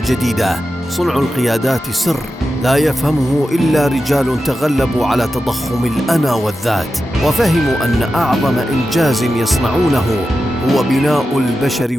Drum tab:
CC |------------|------------|------------|x-----------|
RD |------------|------------|------------|--x-x-x-x-x-|
HH |x-x-x-x-x-x-|x-x-x-x-x-x-|x-x-x-x-x---|------------|
SD |------r-----|------o-----|------o---o-|------o-----|
FT |------------|------------|-----------o|------------|
BD |o-----------|o-----------|o-----------|o---o-------|

CC |------------|
RD |x-x-x-x-x-x-|
HH |------------|
SD |------o-----|
FT |------------|
BD |o---o-------|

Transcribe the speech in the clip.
جديدة. صنع القيادات سر. لا يفهمه إلا رجال تغلبوا على تضخم الأنا والذات وفهموا أن أعظم إنجاز يصنعونه هو بناء البشر